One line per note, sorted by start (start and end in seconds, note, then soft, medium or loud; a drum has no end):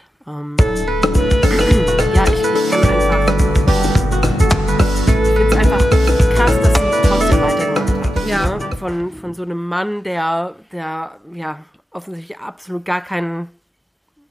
0.58 1.28 D1 loud
0.58 5.03 D3 medium
0.58 0.81 F#3 medium
0.58 2.81 F#3 medium
0.58 2.81 A3 medium
0.58 0.81 D4 medium
0.58 0.81 E4 medium
0.58 2.81 E4 medium
0.58 0.81 A4 loud
0.58 1.43 A4 loud
0.58 1.17 A4 medium
0.58 kick loud
0.58 low conga medium
0.58 shaker medium
0.76 shaker soft
0.87 2.10 B4 medium
1.03 1.23 F#3 medium
1.03 1.23 D4 medium
1.03 1.23 E4 medium
1.03 1.23 A4 medium
1.03 cross-stick loud
1.03 low bongo medium
1.03 shaker soft
1.14 1.45 B4 medium
1.14 kick medium
1.14 high bongo medium
1.14 shaker medium
1.31 kick medium
1.31 shaker medium
1.43 1.65 F#1 loud
1.43 1.65 F#3 medium
1.43 1.65 D4 medium
1.43 1.65 E4 medium
1.43 1.65 A4 medium
1.43 1.99 A4 medium
1.43 1.60 A4 medium
1.43 cross-stick medium
1.43 open hi-hat medium
1.43 shaker medium
1.59 2.02 B4 loud
1.59 cross-stick medium
1.59 high bongo medium
1.59 low bongo medium
1.59 shaker medium
1.71 2.06 E1 loud
1.71 kick loud
1.71 hi-hat pedal medium
1.71 low conga medium
1.71 shaker medium
1.87 2.90 F#4 medium
1.87 high bongo medium
1.87 shaker soft
1.99 2.72 A4 medium
1.99 2.28 A4 medium
1.99 cross-stick loud
1.99 low bongo medium
1.99 low conga medium
1.99 shaker medium
2.15 2.37 E1 loud
2.15 shaker medium
2.26 2.69 A4 medium
2.26 kick medium
2.26 cross-stick medium
2.26 high bongo medium
2.26 shaker medium
2.43 3.28 B4 medium
2.43 shaker medium
2.55 2.81 F#3 medium
2.55 2.81 D4 medium
2.55 2.81 E4 medium
2.55 2.81 A4 medium
2.55 open hi-hat medium
2.72 3.11 A4 medium
2.72 2.83 D5 loud
2.72 shaker medium
2.83 3.52 G1 loud
2.83 3.05 G3 medium
2.83 5.05 G3 medium
2.83 5.05 B3 medium
2.83 3.05 D4 medium
2.83 5.05 F#4 loud
2.83 3.05 F#4 medium
2.83 3.67 G4 medium
2.83 3.05 B4 loud
2.83 3.36 D5 loud
2.83 kick loud
2.83 hi-hat pedal medium
2.83 low conga medium
2.83 shaker medium
3.00 shaker soft
3.12 4.40 A4 medium
3.27 3.47 G3 medium
3.27 3.47 D4 medium
3.27 3.47 F#4 medium
3.27 3.48 B4 medium
3.27 4.51 B4 medium
3.27 cross-stick loud
3.27 low bongo medium
3.27 shaker soft
3.39 kick medium
3.39 high bongo medium
3.39 shaker medium
3.55 kick medium
3.55 shaker medium
3.67 3.89 F#1 loud
3.67 3.89 G3 medium
3.67 3.89 D4 medium
3.67 3.89 F#4 medium
3.67 4.18 G4 medium
3.67 3.90 B4 medium
3.67 open hi-hat medium
3.83 high bongo medium
3.83 low bongo medium
3.83 shaker medium
3.95 4.30 G1 loud
3.95 kick loud
3.95 hi-hat pedal medium
3.95 low conga medium
3.95 shaker medium
4.12 5.58 F#4 medium
4.12 high bongo medium
4.12 shaker soft
4.23 cross-stick medium
4.23 low bongo medium
4.23 low conga medium
4.23 shaker medium
4.39 4.49 G1 medium
4.39 5.08 A4 medium
4.39 shaker medium
4.50 4.73 F#1 medium
4.50 kick medium
4.50 clap medium
4.50 high bongo medium
4.50 shaker medium
4.68 4.80 B4 medium
4.68 shaker medium
4.79 5.01 G1 loud
4.79 5.05 G3 medium
4.79 5.06 D4 medium
4.79 5.06 F#4 medium
4.79 5.06 B4 medium
4.79 5.36 B4 medium
4.79 cross-stick loud
4.79 open hi-hat medium
4.79 shaker medium
4.96 shaker medium
5.07 5.76 A1 loud
5.07 7.02 C#3 medium
5.07 5.29 A3 loud
5.07 7.02 A3 medium
5.07 9.52 B3 medium
5.07 5.30 C#4 medium
5.07 9.52 E4 medium
5.07 5.30 E4 medium
5.07 5.92 A4 loud
5.07 5.66 A4 medium
5.07 5.30 B4 loud
5.07 kick loud
5.07 hi-hat pedal medium
5.07 low conga medium
5.07 shaker medium
5.25 shaker soft
5.36 6.59 B4 medium
5.51 5.72 A3 medium
5.51 5.72 C#4 medium
5.51 5.72 E4 medium
5.51 5.72 B4 medium
5.51 cross-stick loud
5.51 low bongo medium
5.51 shaker soft
5.63 5.94 B4 loud
5.63 kick medium
5.63 high bongo medium
5.63 shaker medium
5.79 kick medium
5.79 shaker medium
5.91 6.13 B1 medium
5.91 6.14 A3 medium
5.91 6.14 C#4 medium
5.91 6.14 E4 medium
5.91 6.48 A4 medium
5.91 6.10 A4 medium
5.91 6.14 B4 medium
5.91 cross-stick medium
5.91 open hi-hat medium
5.91 shaker medium
6.07 6.50 B4 loud
6.07 cross-stick medium
6.07 high bongo medium
6.07 low bongo medium
6.07 shaker medium
6.20 6.54 A1 loud
6.20 kick loud
6.20 hi-hat pedal medium
6.20 low conga medium
6.20 shaker medium
6.36 7.38 F#4 medium
6.36 high bongo medium
6.36 shaker soft
6.47 7.20 A4 medium
6.47 6.76 C#5 loud
6.47 cross-stick loud
6.47 low bongo medium
6.47 low conga medium
6.47 shaker medium
6.64 6.86 A1 medium
6.64 shaker medium
6.74 7.22 D5 loud
6.74 kick medium
6.74 cross-stick medium
6.74 clap loud
6.74 high bongo medium
6.74 shaker medium
6.92 7.76 B4 medium
6.92 shaker medium
7.03 7.47 E1 loud
7.03 9.53 D3 medium
7.03 7.30 G3 medium
7.03 9.54 G3 medium
7.03 7.30 D4 medium
7.03 7.30 E4 medium
7.03 7.30 B4 medium
7.03 open hi-hat medium
7.03 shaker medium
7.20 7.60 A4 medium
7.20 7.32 E5 loud
7.20 shaker medium
7.31 7.54 G3 loud
7.31 7.54 D4 medium
7.31 7.54 E4 medium
7.31 8.73 G4 medium
7.31 7.54 B4 loud
7.31 7.84 D5 loud
7.31 kick loud
7.31 hi-hat pedal medium
7.31 low conga medium
7.31 shaker medium
7.49 shaker soft
7.59 8.92 A4 medium
7.59 shaker soft
7.76 7.96 G3 medium
7.76 7.96 D4 medium
7.76 7.96 E4 medium
7.76 7.96 B4 medium
7.76 8.16 B4 medium
7.76 cross-stick loud
7.76 low bongo medium
7.76 shaker soft
7.87 kick medium
7.87 high bongo medium
7.87 shaker medium
8.04 kick medium
8.04 shaker medium
8.16 8.60 D1 loud
8.16 8.38 G3 medium
8.16 8.38 D4 medium
8.16 8.38 E4 medium
8.16 8.38 B4 medium
8.16 9.39 B4 medium
8.16 open hi-hat medium
8.32 high bongo medium
8.32 low bongo medium
8.32 shaker medium
8.44 kick loud
8.44 hi-hat pedal medium
8.44 low conga medium
8.44 shaker medium
8.60 8.70 G3 medium
8.60 8.70 D4 medium
8.60 8.70 E4 medium
8.60 8.70 G4 medium
8.60 9.16 D5 medium
8.60 high bongo medium
8.60 shaker soft
8.72 8.85 E1 medium
8.72 cross-stick medium
8.72 low bongo medium
8.72 low conga medium
8.88 8.97 E1 medium
8.88 9.22 G3 loud
8.88 9.22 D4 loud
8.88 9.22 E4 loud
8.88 9.22 G4 loud
8.88 9.92 E5 medium
8.88 shaker medium
9.00 kick medium
9.00 high tom medium
9.00 high bongo medium
9.16 9.25 D1 medium
9.16 9.28 D5 medium
9.16 mid tom medium
9.28 9.41 D1 medium
9.28 9.54 G3 medium
9.28 9.54 D4 medium
9.28 9.54 E4 medium
9.28 9.54 B4 medium
9.28 10.39 D5 medium
9.28 mid tom loud
9.44 floor tom medium